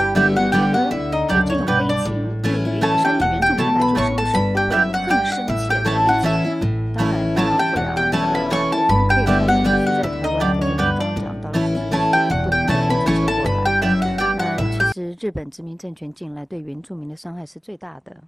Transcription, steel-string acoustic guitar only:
0.00 0.51 G2 medium
0.15 0.36 D3 medium
0.15 0.36 G3 medium
0.15 0.36 B3 medium
0.15 0.35 G4 medium
0.36 0.53 B3 medium
0.36 0.53 G4 medium
0.53 0.73 D3 medium
0.53 0.74 G3 medium
0.53 0.74 B3 medium
0.53 0.73 G4 medium
0.74 0.92 B3 soft
0.74 0.91 G4 medium
0.91 1.64 D3 medium
1.29 1.66 F#2 medium
1.68 2.04 G2 medium
2.05 2.78 A2 medium
2.44 2.64 E3 medium
2.44 2.64 A3 medium
2.44 2.65 C#4 medium
2.44 2.64 E4 loud
2.65 2.81 C#4 medium
2.65 2.81 E4 medium
2.81 3.02 E3 medium
2.81 3.02 A3 medium
2.81 3.02 C#4 medium
2.81 3.02 E4 medium
3.03 3.20 C#4 soft
3.03 3.19 E4 medium
3.20 3.92 E2 medium
3.58 3.94 B2 medium
3.97 4.33 A2 medium
4.34 4.72 G2 medium
4.72 5.08 F#2 medium
5.10 5.46 G2 medium
5.48 6.20 A2 medium
5.85 6.05 E3 medium
5.85 6.06 A3 medium
5.85 6.06 C#4 medium
5.85 6.06 E4 loud
6.07 6.23 C#4 medium
6.07 6.23 E4 medium
6.23 6.43 E3 medium
6.23 6.44 A3 medium
6.23 6.44 C#4 medium
6.23 6.43 E4 medium
6.44 6.62 C#4 soft
6.44 6.61 E4 medium
6.62 7.34 A2 medium
6.99 7.35 E3 medium
6.99 7.36 A3 medium
6.99 7.36 C#4 medium
6.99 7.36 E4 medium
7.37 7.57 E3 medium
7.37 7.57 A3 medium
7.37 7.58 C#4 medium
7.37 7.56 E4 loud
7.57 7.75 C#4 soft
7.57 7.74 E4 medium
7.76 8.48 E2 medium
8.12 8.49 E3 medium
8.12 8.50 A3 loud
8.12 8.50 C#4 medium
8.12 8.50 E4 loud
8.50 8.71 E3 medium
8.50 8.71 A3 medium
8.50 8.71 C#4 medium
8.50 8.71 E4 medium
8.72 8.89 C#4 soft
8.72 8.89 E4 medium
8.89 9.62 G2 medium
9.27 9.47 D3 medium
9.27 9.48 G3 medium
9.27 9.48 B3 medium
9.27 9.46 G4 loud
9.48 9.64 B3 medium
9.48 9.64 G4 medium
9.64 10.01 D3 medium
9.64 10.01 G3 medium
9.64 10.02 B3 loud
9.64 10.02 G4 medium
10.03 10.76 D3 medium
10.41 10.77 F#2 medium
10.79 11.15 G2 medium
11.17 11.89 A2 medium
11.54 11.74 E3 medium
11.54 11.75 A3 medium
11.54 11.75 C#4 medium
11.54 11.74 E4 loud
11.75 11.92 C#4 soft
11.75 11.92 E4 medium
11.91 12.28 E3 medium
11.91 12.29 A3 medium
11.91 12.29 C#4 loud
11.91 12.29 E4 loud
12.30 13.03 E2 medium
12.68 12.88 E3 medium
12.68 12.89 A3 medium
12.68 12.89 C#4 medium
12.68 12.88 E4 loud
12.89 13.06 C#4 medium
12.89 13.06 E4 medium
13.06 13.26 E3 medium
13.06 13.27 A3 medium
13.06 13.27 C#4 medium
13.06 13.27 E4 loud
13.28 13.45 C#4 medium
13.28 13.44 E4 medium
13.46 13.83 G2 medium
13.83 14.19 F#2 medium
14.20 14.56 G2 medium
14.58 14.92 A2 medium

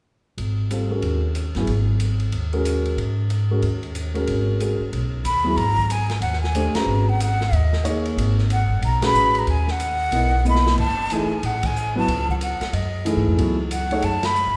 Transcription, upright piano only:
0.70 0.89 G3 soft
0.70 0.89 C4 soft
0.70 0.89 F4 soft
0.70 0.89 A4 medium
0.90 1.19 G#3 soft
0.90 1.19 C#4 soft
0.90 1.19 F#4 soft
0.90 1.20 A#4 soft
1.56 1.67 F#3 medium
1.56 1.67 B3 soft
1.56 1.68 E4 soft
1.56 1.68 G#4 medium
2.53 2.96 G#3 medium
2.53 2.96 C#4 medium
2.53 2.96 F#4 medium
2.53 2.96 A#4 medium
3.51 3.62 G#3 medium
3.51 3.62 C#4 soft
3.51 3.62 F#4 medium
3.51 3.62 A#4 medium
4.14 4.57 G#3 medium
4.14 4.57 C#4 medium
4.14 4.58 F#4 soft
4.14 4.58 A#4 medium
4.60 4.78 G#3 medium
4.60 4.79 C#4 soft
4.60 4.79 F#4 soft
4.60 4.79 A#4 medium
5.44 5.56 F#3 medium
5.44 5.56 B3 soft
5.44 5.56 E4 medium
5.44 5.57 G#4 medium
6.55 6.73 A3 medium
6.55 6.73 D4 medium
6.55 6.73 G4 soft
6.55 6.73 C5 medium
6.75 7.04 G#3 medium
6.75 7.04 C#4 soft
6.75 7.04 F#4 soft
6.75 7.05 B4 medium
7.84 8.33 A#3 medium
7.84 8.33 D#4 medium
7.84 8.34 G#4 medium
7.84 8.34 C#5 medium
9.02 9.45 G#3 medium
9.02 9.45 C#4 medium
9.02 9.45 F#4 medium
9.02 9.45 B4 medium
10.12 10.31 B3 soft
10.12 10.31 E4 soft
10.12 10.31 A#4 soft
10.12 10.32 D#5 medium
10.45 10.78 A#3 medium
10.45 10.78 B3 medium
10.45 10.78 E4 soft
10.45 10.78 D#5 medium
11.12 11.29 E3 medium
11.12 11.29 A3 medium
11.12 11.30 D#4 medium
11.12 11.30 G#4 medium
11.95 12.07 F#3 medium
11.95 12.07 B3 medium
11.95 12.08 E4 medium
11.95 12.08 B4 medium
13.05 13.54 E3 medium
13.05 13.55 A3 medium
13.05 13.55 D#4 medium
13.05 13.55 G#4 medium
13.37 13.56 F#3 soft
13.37 13.56 B3 soft
13.37 13.56 E4 soft
13.37 13.56 A4 medium
13.91 14.02 A3 medium
13.91 14.02 D#4 medium
13.91 14.03 G#4 medium
13.91 14.03 C#5 medium

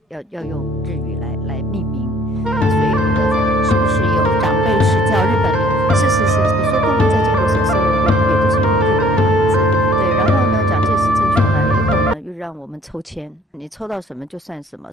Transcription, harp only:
2.46 2.69 A#4 medium
2.62 2.87 A4 medium
2.81 4.25 A#4 medium
2.98 3.16 C5 medium
3.16 3.70 C5 medium
3.34 5.18 D5 medium
3.71 5.53 C5 medium
4.26 4.50 A#4 medium
4.44 4.63 A4 medium
4.63 5.23 A4 medium
5.17 6.82 A#4 medium
5.53 5.70 C5 medium
5.70 7.37 C5 medium
5.90 6.33 D5 medium
6.27 6.45 D#5 medium
6.45 6.70 D#5 medium
6.64 6.73 D5 medium
6.73 7.74 D5 medium
6.83 7.07 A#4 medium
7.01 7.25 A4 medium
7.19 8.86 A#4 medium
7.37 7.56 C5 medium
7.57 8.11 C5 medium
7.75 7.93 D5 medium
7.93 9.78 D5 medium
8.12 9.54 C5 medium
8.80 9.06 A4 medium
9.00 9.23 A#4 medium
9.17 11.36 A4 medium
9.54 9.74 C5 medium
9.74 11.38 C5 medium
9.92 10.17 D5 medium
10.11 10.34 D#5 medium
10.28 11.92 D5 medium
11.39 11.74 C5 medium
11.74 12.13 C5 medium
11.92 12.13 D5 medium

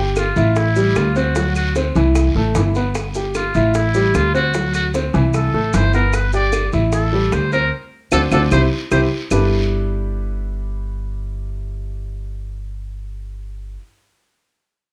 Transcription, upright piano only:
0.00 0.29 G4 medium
0.00 0.30 G5 medium
0.37 0.69 E4 medium
0.37 0.69 E5 medium
0.76 1.09 G3 medium
0.76 1.09 G4 medium
1.16 1.32 C4 medium
1.16 1.33 C5 medium
1.37 1.69 F#3 medium
1.37 1.69 F#4 medium
1.76 1.92 C4 medium
1.76 1.92 C5 medium
1.96 2.29 E3 medium
1.96 2.29 E4 medium
2.36 2.52 A3 medium
2.36 2.52 A4 medium
2.56 2.72 E3 medium
2.56 2.72 E4 medium
2.76 3.08 B3 medium
2.76 3.08 B4 medium
3.16 3.48 G4 medium
3.16 3.48 G5 medium
3.55 3.88 E4 medium
3.55 3.88 E5 medium
3.95 4.27 G3 medium
3.95 4.27 G4 medium
4.34 4.50 C4 medium
4.34 4.51 C5 medium
4.54 4.87 F#3 medium
4.54 4.87 F#4 medium
4.94 5.10 C4 medium
4.94 5.11 C5 medium
5.14 5.47 E3 medium
5.14 5.47 E4 medium
5.54 5.70 A3 medium
5.54 5.70 A4 medium
5.74 5.90 E3 medium
5.74 5.90 E4 medium
5.94 6.26 B3 medium
5.94 6.27 B4 medium
6.34 6.66 G4 medium
6.34 6.66 G5 medium
6.73 7.06 E4 medium
6.73 7.06 E5 medium
7.13 7.45 G3 medium
7.13 7.46 G4 medium
7.53 7.69 C4 medium
7.53 7.69 C5 medium
8.12 8.25 C4 medium
8.12 8.25 D4 medium
8.12 8.25 F#4 medium
8.32 8.45 C4 medium
8.32 8.45 D4 medium
8.32 8.45 F#4 medium
8.52 8.64 C4 medium
8.52 8.64 E4 medium
8.52 8.64 G4 medium
8.91 9.04 C4 medium
8.91 9.04 E4 medium
8.91 9.04 G4 medium
9.31 13.76 G3 medium
9.31 13.76 D4 medium
9.31 13.76 E4 medium
9.31 13.76 G4 medium
9.31 13.77 A4 medium
9.31 13.77 B4 medium

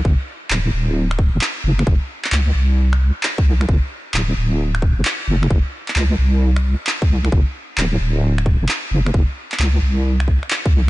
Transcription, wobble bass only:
0.05 0.17 G1 medium
0.51 0.70 D1 medium
0.73 1.29 D1 medium
1.34 1.40 F#1 medium
1.64 1.84 F#1 medium
1.87 1.99 F#1 loud
2.32 2.52 C#2 medium
2.55 3.11 C2 medium
3.46 3.66 C2 medium
3.69 3.81 G1 loud
4.14 4.34 D1 medium
4.37 4.93 D1 medium
4.97 5.04 F#1 medium
5.28 5.48 F#1 medium
5.50 5.63 F#1 loud
5.96 6.16 C#2 medium
6.19 6.75 C2 medium
7.10 7.29 C2 medium
7.32 7.45 G1 loud
7.78 7.98 D1 medium
8.00 8.56 D1 medium
8.61 8.67 F#1 medium
8.91 9.11 F#1 medium
9.14 9.26 F#1 loud
9.60 9.79 C#2 medium
9.82 10.38 C2 medium
10.73 10.90 C2 medium

